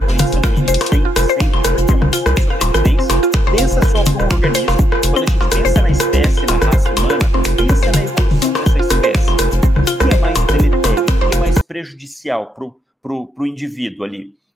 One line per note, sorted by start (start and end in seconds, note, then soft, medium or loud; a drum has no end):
0.00 11.61 F4 medium
0.00 11.61 C5 medium
0.00 11.61 G#5 medium
0.08 0.25 F1 medium
0.08 snare medium
0.19 0.26 F5 medium
0.19 cross-stick soft
0.19 open hi-hat medium
0.19 mid tom loud
0.19 cabasa medium
0.19 shaker medium
0.32 0.40 F1 loud
0.32 open hi-hat soft
0.32 cabasa soft
0.43 0.47 F4 loud
0.43 finger snap loud
0.43 kick loud
0.43 cross-stick medium
0.43 snare loud
0.43 cabasa soft
0.43 claves medium
0.43 shaker medium
0.57 mid tom medium
0.57 cabasa soft
0.68 0.77 F1 medium
0.68 0.74 C5 medium
0.68 closed hi-hat medium
0.68 cabasa medium
0.68 shaker medium
0.74 closed hi-hat medium
0.81 cross-stick soft
0.81 snare soft
0.81 closed hi-hat medium
0.81 cabasa soft
0.81 percussion blips medium
0.86 closed hi-hat medium
0.92 kick loud
0.92 cross-stick soft
0.92 cabasa medium
0.92 claves medium
0.92 shaker medium
1.05 1.10 F4 medium
1.16 1.25 F1 loud
1.16 cross-stick medium
1.16 open hi-hat medium
1.16 cabasa medium
1.16 shaker medium
1.29 1.32 C5 loud
1.29 cabasa soft
1.40 1.46 F5 medium
1.40 finger snap medium
1.40 kick loud
1.40 cross-stick soft
1.40 snare loud
1.40 cabasa medium
1.40 shaker medium
1.53 1.61 F1 loud
1.53 claves medium
1.53 percussion blips medium
1.64 1.74 F1 medium
1.64 cross-stick medium
1.64 open hi-hat medium
1.64 cabasa medium
1.64 shaker medium
1.78 1.85 F1 medium
1.78 closed hi-hat soft
1.78 cabasa soft
1.88 1.95 C4 medium
1.88 kick loud
1.88 cabasa medium
1.88 shaker medium
2.02 2.10 C2 medium
2.02 cross-stick soft
2.02 mid tom loud
2.13 2.19 F4 medium
2.13 open hi-hat medium
2.13 cabasa loud
2.13 claves medium
2.13 shaker medium
2.26 2.34 C2 medium
2.26 cross-stick medium
2.26 closed hi-hat soft
2.26 cabasa soft
2.37 2.41 C5 loud
2.37 finger snap loud
2.37 kick loud
2.37 snare loud
2.37 cabasa medium
2.37 shaker medium
2.50 2.55 F5 medium
2.50 cross-stick soft
2.61 2.71 D#1 medium
2.61 open hi-hat medium
2.61 cabasa loud
2.61 percussion blips medium
2.61 shaker medium
2.74 2.82 G#1 loud
2.74 cross-stick medium
2.74 closed hi-hat soft
2.74 cabasa soft
2.74 claves medium
2.85 kick loud
2.85 cabasa medium
2.85 shaker loud
2.99 3.04 C4 medium
3.10 3.19 F1 loud
3.10 cross-stick soft
3.10 snare medium
3.10 open hi-hat medium
3.10 cabasa medium
3.10 percussion blips medium
3.10 shaker medium
3.23 3.28 F4 medium
3.23 cabasa soft
3.33 finger snap loud
3.33 kick loud
3.33 cross-stick medium
3.33 snare loud
3.33 cabasa medium
3.33 claves medium
3.33 shaker medium
3.47 3.55 F1 loud
3.47 3.50 C5 loud
3.47 percussion blips medium
3.58 3.67 F1 medium
3.58 3.64 F5 medium
3.58 open hi-hat loud
3.58 cabasa medium
3.58 shaker medium
3.71 3.79 F1 medium
3.71 cabasa soft
3.82 kick loud
3.82 cross-stick medium
3.82 cabasa medium
3.82 shaker medium
3.95 4.12 F1 medium
3.95 snare soft
3.95 claves medium
4.06 4.13 C4 medium
4.06 open hi-hat loud
4.06 mid tom loud
4.06 cabasa loud
4.06 shaker medium
4.20 4.27 D#1 medium
4.20 cross-stick soft
4.20 cabasa soft
4.30 4.40 C2 medium
4.30 4.37 F4 medium
4.30 finger snap loud
4.30 kick loud
4.30 snare loud
4.30 cabasa medium
4.30 shaker medium
4.44 cross-stick medium
4.44 mid tom medium
4.54 4.58 C5 loud
4.54 open hi-hat loud
4.54 cabasa medium
4.54 claves medium
4.54 shaker medium
4.68 4.76 F1 medium
4.68 4.73 F5 medium
4.68 cross-stick soft
4.68 snare soft
4.68 cabasa soft
4.68 percussion blips medium
4.79 kick loud
4.79 cabasa medium
4.79 shaker medium
4.92 cross-stick medium
5.03 5.13 F1 loud
5.03 open hi-hat loud
5.03 cabasa loud
5.03 shaker medium
5.16 5.22 C4 medium
5.16 cabasa soft
5.16 claves medium
5.27 finger snap loud
5.27 kick loud
5.27 cross-stick soft
5.27 snare loud
5.27 cabasa medium
5.27 shaker medium
5.41 5.48 F1 loud
5.41 5.46 F4 medium
5.41 percussion blips medium
5.51 5.61 F1 medium
5.51 cross-stick medium
5.51 open hi-hat loud
5.51 cabasa loud
5.51 shaker medium
5.65 5.73 F1 medium
5.65 5.68 C5 loud
5.65 closed hi-hat soft
5.65 cabasa soft
5.76 5.82 F5 medium
5.76 kick loud
5.76 cross-stick soft
5.76 cabasa medium
5.76 claves medium
5.76 shaker medium
5.89 5.97 C2 medium
5.89 mid tom medium
5.99 cross-stick medium
5.99 open hi-hat medium
5.99 cabasa medium
5.99 shaker medium
6.13 6.21 C2 medium
6.13 closed hi-hat soft
6.13 cabasa soft
6.24 6.30 C4 medium
6.24 finger snap loud
6.24 kick loud
6.24 snare loud
6.24 cabasa medium
6.24 shaker medium
6.37 cross-stick soft
6.37 claves medium
6.48 6.58 D#1 medium
6.48 6.55 F4 medium
6.48 open hi-hat loud
6.48 cabasa loud
6.48 percussion blips medium
6.48 shaker medium
6.61 6.69 G#1 loud
6.61 cross-stick medium
6.61 closed hi-hat soft
6.61 cabasa soft
6.72 6.76 C5 loud
6.72 kick loud
6.72 cabasa medium
6.72 shaker medium
6.86 6.91 F5 medium
6.86 cross-stick soft
6.97 7.06 F1 loud
6.97 snare soft
6.97 open hi-hat loud
6.97 cabasa loud
6.97 claves medium
6.97 percussion blips medium
6.97 shaker medium
7.10 cross-stick medium
7.10 cabasa soft
7.21 finger snap medium
7.21 kick loud
7.21 snare loud
7.21 cabasa medium
7.21 shaker medium
7.34 7.42 F1 loud
7.34 7.39 C4 medium
7.34 percussion blips medium
7.44 7.55 F1 medium
7.44 finger snap medium
7.44 cross-stick soft
7.44 open hi-hat loud
7.44 cabasa medium
7.44 shaker medium
7.58 7.66 F1 medium
7.58 7.63 F4 medium
7.58 cabasa soft
7.58 claves medium
7.69 kick loud
7.69 cross-stick medium
7.69 cabasa medium
7.69 shaker medium
7.82 7.99 F1 medium
7.82 7.86 C5 loud
7.82 snare soft
7.94 8.00 F5 medium
7.94 cross-stick soft
7.94 open hi-hat loud
7.94 mid tom loud
7.94 cabasa loud
7.94 shaker medium
8.07 cabasa soft
8.17 finger snap medium
8.17 kick loud
8.17 cross-stick medium
8.17 snare loud
8.17 cabasa medium
8.17 claves medium
8.17 shaker medium
8.31 8.39 D#1 medium
8.31 mid tom medium
8.42 8.48 C4 medium
8.42 open hi-hat medium
8.42 cabasa loud
8.42 shaker medium
8.55 cross-stick soft
8.55 snare soft
8.55 cabasa soft
8.55 percussion blips medium
8.66 kick loud
8.66 cross-stick soft
8.66 cabasa soft
8.66 claves medium
8.66 shaker medium
8.79 8.84 F4 medium
8.90 9.00 F1 loud
8.90 8.96 C4 medium
8.90 cross-stick medium
8.90 open hi-hat medium
8.90 cabasa loud
8.90 shaker medium
9.03 9.07 C5 loud
9.03 cabasa soft
9.14 9.21 F5 medium
9.14 finger snap medium
9.14 kick loud
9.14 cross-stick soft
9.14 snare loud
9.14 cabasa medium
9.14 shaker medium
9.28 9.36 F1 loud
9.28 claves medium
9.28 percussion blips medium
9.39 9.48 F1 medium
9.39 cross-stick medium
9.39 open hi-hat medium
9.39 cabasa loud
9.39 shaker medium
9.51 9.60 F1 medium
9.51 closed hi-hat soft
9.51 cabasa soft
9.63 9.69 C4 medium
9.63 kick loud
9.63 cabasa medium
9.63 shaker medium
9.76 9.84 C2 medium
9.76 cross-stick soft
9.76 mid tom medium
9.87 9.93 F4 medium
9.87 open hi-hat medium
9.87 cabasa loud
9.87 claves medium
9.87 shaker medium
10.00 10.08 C2 medium
10.00 10.05 C4 medium
10.00 cross-stick medium
10.00 closed hi-hat soft
10.00 cabasa soft
10.11 10.15 C5 loud
10.11 finger snap medium
10.11 kick loud
10.11 snare loud
10.11 cabasa soft
10.11 shaker medium
10.24 10.30 F5 medium
10.24 cross-stick soft
10.35 10.45 D#1 medium
10.35 open hi-hat medium
10.35 cabasa loud
10.35 percussion blips medium
10.35 shaker medium
10.49 10.56 G#1 loud
10.49 cross-stick medium
10.49 closed hi-hat soft
10.49 cabasa soft
10.49 claves medium
10.59 kick loud
10.59 cabasa soft
10.59 shaker loud
10.73 10.78 C4 medium
10.84 10.93 F1 loud
10.84 cross-stick soft
10.84 snare medium
10.84 open hi-hat medium
10.84 cabasa medium
10.84 percussion blips medium
10.84 shaker medium
10.97 11.02 F4 medium
10.97 cabasa soft
11.08 11.14 C4 medium
11.08 finger snap medium
11.08 kick loud
11.08 cross-stick medium
11.08 snare loud
11.08 cabasa medium
11.08 claves medium
11.08 shaker loud
11.21 11.29 F1 loud
11.21 11.24 C5 medium
11.21 percussion blips medium
11.32 11.42 F1 medium
11.32 11.38 F5 medium
11.32 finger snap medium
11.32 cross-stick soft
11.32 open hi-hat medium
11.32 cabasa loud
11.32 shaker medium
11.45 11.53 F1 medium
11.45 cabasa soft
11.56 kick loud
11.56 cross-stick medium
11.56 cabasa medium
11.56 shaker loud